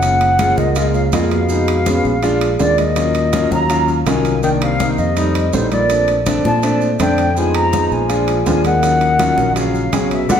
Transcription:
Already playing: fingered electric bass F#1, tenor saxophone C#3, flute F#5
0.02 grand piano G#3 A#3 F4, high conga, high timbale, maracas
0.21 high conga, high timbale, maracas
0.39 grand piano G#3 A#3 F4, high conga, high timbale, low timbale, maracas
0.57 fingered electric bass C#2, tenor saxophone A#2, flute D#5, high conga, maracas
0.76 grand piano G#3 A#3 F4, high conga, high timbale, maracas
0.94 tenor saxophone C#3, flute F5, high conga, maracas
1.12 fingered electric bass F2, tenor saxophone A#2, grand piano G#3 A#3 F4, flute D#5, high conga, high timbale, low timbale, maracas
1.30 tenor saxophone B2, flute F5, high conga, high timbale, maracas
1.49 grand piano G#3 B3 D#4, high conga, maracas
1.68 high conga, high timbale, maracas
1.86 grand piano G#3 B3 C#4, high conga, high timbale, low timbale, maracas
2.04 fingered electric bass A#1, high conga, maracas
2.23 grand piano G#3 D4 F4, high conga, high timbale, maracas
2.41 high conga, high timbale, maracas
2.59 fingered electric bass D#2, tenor saxophone A#2, grand piano G#3 D4 F4, flute D5, high conga, low timbale, maracas
2.78 tenor saxophone A#2, flute D#5, high conga, high timbale, maracas
2.96 grand piano F#3 C#4 F4, high conga, high timbale, maracas
3.15 high conga, high timbale, maracas
3.33 grand piano F#3 C#4 F4, high conga, high timbale, low timbale, maracas
3.51 fingered electric bass D#2, tenor saxophone F#3, flute A#5, high conga, maracas
3.70 grand piano F#3 C#4 F4, high conga, high timbale, maracas
3.88 high conga, maracas
4.06 fingered electric bass C2, tenor saxophone D#3, grand piano F#3 C#4 F4, flute G#5, high conga, high timbale, low timbale, maracas
4.25 high conga, high timbale, maracas
4.43 grand piano D#3 A#3 D4, tenor saxophone D#3, flute G5, high conga, maracas
4.61 tenor saxophone C3, flute F5, high conga, high timbale, maracas
4.80 grand piano D#3 A#3 D#4, high conga, high timbale, low timbale, maracas
4.98 fingered electric bass F2, tenor saxophone C3, flute D#5, high conga, maracas
5.17 grand piano G3 A3 D#4, high conga, high timbale, maracas
5.35 high conga, high timbale, maracas
5.53 fingered electric bass A#1, tenor saxophone A2, grand piano G3 A3 D#4, flute C5, high conga, low timbale, maracas
5.72 tenor saxophone A#2, flute D5, high conga, high timbale, maracas
5.90 grand piano A3 C4 D4, high conga, high timbale, maracas
6.08 high conga, high timbale, maracas
6.26 grand piano A3 C4 D4, high conga, high timbale, low timbale, maracas
6.44 fingered electric bass A#2, tenor saxophone F3, flute A5, high conga, maracas
6.63 grand piano A3 C4 D4, high conga, high timbale, maracas
6.81 high conga, maracas
6.99 fingered electric bass F2, tenor saxophone D3, grand piano A3 C4 D4, flute G5, high conga, high timbale, low timbale, maracas
7.18 high conga, high timbale, maracas
7.36 tenor saxophone F3, grand piano G#3 B3 D#4, flute G#5, high conga, maracas
7.54 tenor saxophone F3, flute A#5, high conga, high timbale, maracas
7.73 grand piano G#3 B3 D#4, high conga, high timbale, low timbale, maracas
7.91 fingered electric bass A#1, tenor saxophone F3, flute G#5, high conga, maracas
8.09 grand piano G#3 D4 F4, high conga, high timbale, maracas
8.28 high conga, high timbale, maracas
8.45 fingered electric bass D#2, tenor saxophone F3, grand piano G#3 D4 F4, flute G#5, high conga, low timbale, maracas
8.64 tenor saxophone D#3, flute F#5, high conga, high timbale, maracas
8.82 grand piano F#3 C#4 F4, high conga, high timbale, maracas
9.01 high conga, high timbale, maracas
9.19 grand piano F#3 C#4 F4, high conga, high timbale, low timbale, maracas
9.37 fingered electric bass A#1, high conga, maracas
9.56 tenor saxophone C#3, grand piano F#3 C#4 F4, flute F5, high conga, high timbale, maracas
9.75 high conga, maracas
9.92 fingered electric bass B1, grand piano F#3 C#4 G#4, high conga, high timbale, low timbale, maracas
10.11 tenor saxophone B2, flute E5, high conga, high timbale, maracas
10.29 fingered electric bass B1, tenor saxophone D3, grand piano A3 B3 D4, flute F#5, high conga, high timbale, maracas

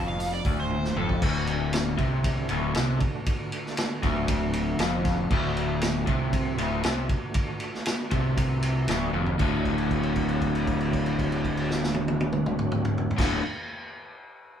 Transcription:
Already playing: fingered electric bass F1, overdriven electric guitar F2, tonewheel organ D4 F#4 A4
0.08 electric slide guitar F5
0.20 open hi-hat
0.33 electric slide guitar D5
0.45 fingered electric bass D1, overdriven electric guitar D2, kick, open hi-hat
0.60 electric slide guitar C5
0.70 high tom
0.84 snare
0.96 fingered electric bass F1, overdriven electric guitar F2, electric slide guitar A4, mid tom
1.09 kick
1.19 fingered electric bass D1, overdriven electric guitar D2, tonewheel organ D3 A3 D4 F#4, kick, crash
1.47 ride
1.73 snare, ride
1.98 fingered electric bass C2, overdriven electric guitar C3, kick, ride
2.24 kick, ride
2.49 fingered electric bass D1, overdriven electric guitar D2, ride
2.75 fingered electric bass C2, overdriven electric guitar C3, snare, ride
3.00 kick, ride
3.26 kick, ride
3.52 ride
3.66 snare
3.77 snare, ride
4.03 fingered electric bass D1, overdriven electric guitar D2, kick, ride
4.28 kick, ride
4.53 ride
4.79 fingered electric bass F1, overdriven electric guitar F2, snare, ride
5.05 kick, snare, ride
5.30 fingered electric bass D1, overdriven electric guitar D2, tonewheel organ A3 D4 F#4, kick, crash
5.57 ride
5.82 snare, ride
6.07 fingered electric bass C2, overdriven electric guitar C3, kick, ride
6.33 kick, ride
6.58 fingered electric bass D1, overdriven electric guitar D2, ride
6.83 fingered electric bass C2, overdriven electric guitar C3, snare, ride
7.09 kick, ride
7.34 kick, ride
7.60 ride
7.74 snare
7.86 snare, ride
8.11 fingered electric bass C2, overdriven electric guitar C3, kick, ride
8.37 kick, ride
8.63 ride
8.88 fingered electric bass D1, overdriven electric guitar D2, snare, ride
9.13 fingered electric bass F1, overdriven electric guitar F2, high tom
9.26 floor tom
9.37 fingered electric bass D1, overdriven electric guitar D2 A2, tonewheel organ F#3 A3 D4 F#4, kick, crash
9.42 overdriven electric guitar D3
9.65 kick, crash
9.78 crash
9.91 kick, crash
10.03 crash
10.16 kick, crash
10.29 crash
10.42 kick, crash
10.55 crash
10.67 kick, crash
10.81 crash
10.93 kick, crash
11.06 crash
11.19 kick, crash
11.32 crash
11.44 kick, crash
11.57 crash
11.71 snare
11.84 snare
11.94 high tom
12.08 high tom
12.21 high tom
12.33 mid tom
12.46 mid tom
12.59 mid tom
12.72 mid tom
12.85 mid tom
12.98 floor tom
13.11 floor tom
13.17 fingered electric bass D1, overdriven electric guitar D2 A2 D3, tonewheel organ F#3 A3 D4 F#4, kick, snare, crash

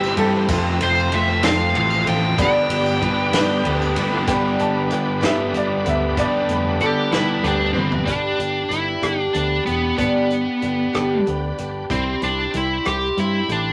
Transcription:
Already playing: picked electric bass G1, twelve-string acoustic guitar C3 G3 C4 E4 G4, overdriven electric guitar E3 G3 C4 G4, tonewheel organ E4 G4 C5, upright piano G4, lead electric guitar E5
0.03 tambourine
0.17 picked electric bass G2, twelve-string acoustic guitar C4 E4 G4, upright piano A4, ride
0.21 overdriven electric guitar G3
0.48 picked electric bass F1, overdriven electric guitar F2 C3 A3, twelve-string acoustic guitar F3 C4 F4 A4, tonewheel organ F4 A4 C5, kick, ride, tambourine
0.80 picked electric bass F1, overdriven electric guitar F3 A3 C4 F4, lead electric guitar C5, ride
0.95 tambourine
1.12 picked electric bass F1, twelve-string acoustic guitar F3 C4 F4 A4, overdriven electric guitar A3, lead electric guitar E5, ride
1.28 tambourine
1.43 picked electric bass F1, twelve-string acoustic guitar F3 C4 F4 A4, overdriven electric guitar A3, lead electric guitar F5, snare, ride, tambourine
1.60 tambourine
1.74 picked electric bass A1, overdriven electric guitar F3 A3 C4 F4, lead electric guitar F5, ride, tambourine
1.90 tambourine
2.06 picked electric bass A1, overdriven electric guitar F3 A3, twelve-string acoustic guitar C4 F4 A4, lead electric guitar G5, ride
2.37 picked electric bass G1, twelve-string acoustic guitar G2 D3 G3 B3 D4 B4, tonewheel organ D4 G4 B4, overdriven electric guitar G4, kick, ride, tambourine
2.42 lead electric guitar G5
2.69 picked electric bass G1, overdriven electric guitar G3 B3 D4 G4, ride
2.86 tambourine
3.01 picked electric bass G1, twelve-string acoustic guitar G3 B3 D4 B4, overdriven electric guitar G4, kick, ride
3.18 tambourine
3.32 picked electric bass G1, twelve-string acoustic guitar G2 D3 G3 B3 D4 B4, overdriven electric guitar G4, snare, ride, tambourine
3.63 picked electric bass D2, overdriven electric guitar G3 B3 D4 G4, ride
3.82 tambourine
3.96 picked electric bass G1, tonewheel organ G3, twelve-string acoustic guitar G3 B3 D4 B4, overdriven electric guitar G4, ride, tambourine
4.01 tonewheel organ A3 B3
4.07 tonewheel organ C4 D4
4.11 tonewheel organ E4 F4
4.17 tonewheel organ G4 A4
4.23 tonewheel organ B4 C5
4.27 picked electric bass G1, twelve-string acoustic guitar G2 D3 G3 B3 D4 B4, tonewheel organ D4 G4 B4, overdriven electric guitar G4, upright piano G5, kick, closed hi-hat
4.59 picked electric bass G1, upright piano A5, closed hi-hat
4.90 picked electric bass G1, twelve-string acoustic guitar G3 B3 D4 B4, upright piano G5, closed hi-hat
5.21 picked electric bass G1, twelve-string acoustic guitar G2 D3 G3 B3 D4 B4, overdriven electric guitar G4, snare, closed hi-hat
5.26 upright piano E5
5.54 picked electric bass G1, upright piano D5, closed hi-hat
5.84 picked electric bass D2, twelve-string acoustic guitar G3 B3 D4 B4, closed hi-hat
5.89 upright piano E5
6.17 picked electric bass G1, twelve-string acoustic guitar G2 D3 G3 B3 D4 B4, overdriven electric guitar G4, upright piano D5, kick, closed hi-hat
6.49 picked electric bass F1, upright piano B4, closed hi-hat
6.80 picked electric bass G1, twelve-string acoustic guitar G3 B3 D4 B4, lead electric guitar G4, upright piano A4, closed hi-hat
7.12 twelve-string acoustic guitar G2 D3 G3 B3 D4 B4, lead electric guitar E4, overdriven electric guitar G4, upright piano B4, snare, closed hi-hat
7.43 picked electric bass D2, lead electric guitar D4, closed hi-hat
7.47 upright piano G4
7.73 picked electric bass G1, lead electric guitar C4, twelve-string acoustic guitar D4 B4, high tom
7.78 twelve-string acoustic guitar G3
7.92 floor tom
8.05 picked electric bass G1, twelve-string acoustic guitar G2 D3 G3 B3 D4 G4, lead electric guitar D4, tonewheel organ D4 G4 B4, kick, closed hi-hat
8.38 picked electric bass G1, twelve-string acoustic guitar G3 B3 D4 G4, closed hi-hat
8.69 picked electric bass G1, twelve-string acoustic guitar G3 B3 D4, lead electric guitar E4, closed hi-hat
8.73 twelve-string acoustic guitar G4
9.02 picked electric bass G1, twelve-string acoustic guitar G2 D3 G3 B3 D4 G4, cross-stick, closed hi-hat
9.20 lead electric guitar D4
9.33 picked electric bass D2, twelve-string acoustic guitar G3 B3 D4 G4, lead electric guitar D4, closed hi-hat
9.65 picked electric bass E1, twelve-string acoustic guitar G3 B3 D4 G4, lead electric guitar B3, closed hi-hat
9.96 picked electric bass G1, twelve-string acoustic guitar G2 D3 G3 B3 D4 G4, lead electric guitar B3, kick, closed hi-hat
10.29 twelve-string acoustic guitar G3 B3 D4 G4, closed hi-hat
10.61 picked electric bass G1, twelve-string acoustic guitar G3 B3 D4 G4, closed hi-hat
10.93 picked electric bass G1, twelve-string acoustic guitar G2 D3 G3 B3 D4 G4, cross-stick, closed hi-hat
11.26 picked electric bass D2, twelve-string acoustic guitar G3 B3 D4 G4, closed hi-hat
11.58 picked electric bass G1, twelve-string acoustic guitar G3 B3 D4 G4, closed hi-hat
11.89 picked electric bass C2, twelve-string acoustic guitar C3 G3 C4 E4 G4, tonewheel organ C4 E4 G4, lead electric guitar C4, kick, closed hi-hat
12.21 picked electric bass C2, twelve-string acoustic guitar C4 E4 G4, lead electric guitar D4, closed hi-hat
12.53 picked electric bass C2, twelve-string acoustic guitar G3 C4 E4 G4, lead electric guitar E4, closed hi-hat
12.85 picked electric bass C2, twelve-string acoustic guitar C3 G3 C4 E4 G4, lead electric guitar G4, cross-stick, closed hi-hat
13.17 picked electric bass G2, twelve-string acoustic guitar G3 C4 E4 G4, lead electric guitar E4, closed hi-hat
13.48 picked electric bass A1, twelve-string acoustic guitar C4 E4 G4, lead electric guitar D4, closed hi-hat

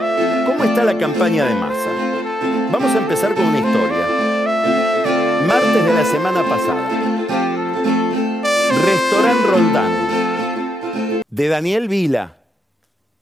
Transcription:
Already playing: steel-string acoustic guitar A3 C4 F4 A4
0.01 trumpet E5
0.17 steel-string acoustic guitar F3 A3 C4 F4 A4
0.28 steel-string acoustic guitar A3 C4 F4 A4
0.45 steel-string acoustic guitar C4 F4 A4
0.58 steel-string acoustic guitar F3 A3 C4 F4 A4, trumpet D5
1.02 steel-string acoustic guitar C4 F4 A4
1.13 steel-string acoustic guitar F3 A3 C4 F4 A4
1.41 steel-string acoustic guitar A3 C4 F4 A4, trumpet B4
1.69 trumpet C5
1.85 steel-string acoustic guitar C4 F4 A4
1.96 steel-string acoustic guitar A3 C4 F4 A4
2.13 steel-string acoustic guitar C4 F4 A4
2.24 trumpet A4
2.41 steel-string acoustic guitar F3 A3 C4 F4 A4
2.51 steel-string acoustic guitar A3 C4 F4 A4
2.67 steel-string acoustic guitar C4 F4 A4
2.79 steel-string acoustic guitar D3 A3 C4 F4 A4, trumpet G4
3.08 trumpet A4
3.24 steel-string acoustic guitar C4 F4 A4
3.36 steel-string acoustic guitar D3 A3 C4 F4 A4, trumpet A4
3.63 steel-string acoustic guitar A3 C4 F4 A4, trumpet C5
3.79 steel-string acoustic guitar C4 F4 A4
3.91 trumpet D5
4.07 steel-string acoustic guitar C4 F4 A4
4.18 steel-string acoustic guitar A3 C4 F4 A4
4.46 trumpet E5
4.63 steel-string acoustic guitar D3 A3 C4 F4 A4
4.74 steel-string acoustic guitar A3 C4 F4 A4
4.93 steel-string acoustic guitar C4 F4 A4
5.04 steel-string acoustic guitar D3 A3 C4 F4 A4, trumpet D5
5.48 steel-string acoustic guitar C4 F4 A4, trumpet D5
5.60 steel-string acoustic guitar D3 A3 C4 F4 A4
5.87 steel-string acoustic guitar A3 C4 F4 A4, trumpet B4
6.06 steel-string acoustic guitar C4 F4 A4
6.16 trumpet C5
6.33 steel-string acoustic guitar C4 F4 A4
6.44 steel-string acoustic guitar A3 C4 F4 A4
6.62 steel-string acoustic guitar C4 F4 A4
6.73 trumpet A4
6.89 steel-string acoustic guitar D3 A3 C4 F4 A4
7.00 steel-string acoustic guitar A3 C4 F4 A4
7.16 steel-string acoustic guitar C4 F4 A4
7.28 steel-string acoustic guitar F3 A3 C4 F4 A4, trumpet G4
7.57 trumpet A4
7.73 steel-string acoustic guitar C4 F4 A4
7.84 steel-string acoustic guitar F3 A3 C4 F4 A4, trumpet A4
8.11 steel-string acoustic guitar A3 C4 F4 A4
8.44 trumpet D5
8.57 steel-string acoustic guitar C4 F4 A4
8.68 steel-string acoustic guitar A3 C4 F4 A4, trumpet C5
8.85 steel-string acoustic guitar F4 A4
8.89 steel-string acoustic guitar C4
9.14 steel-string acoustic guitar F3 A3 C4 F4 A4
9.24 steel-string acoustic guitar A3 C4 F4 A4, trumpet B4
9.41 steel-string acoustic guitar C4 F4 A4
9.53 steel-string acoustic guitar F3 A3 C4 F4 A4, trumpet A4
9.97 steel-string acoustic guitar C4 F4 A4
10.09 steel-string acoustic guitar F3 A3 C4 F4 A4
10.37 steel-string acoustic guitar A3 C4 F4 A4
10.53 steel-string acoustic guitar C4 F4 A4
10.81 steel-string acoustic guitar C4 F4 A4
10.93 steel-string acoustic guitar A3 C4 F4 A4
11.09 steel-string acoustic guitar C4 F4 A4

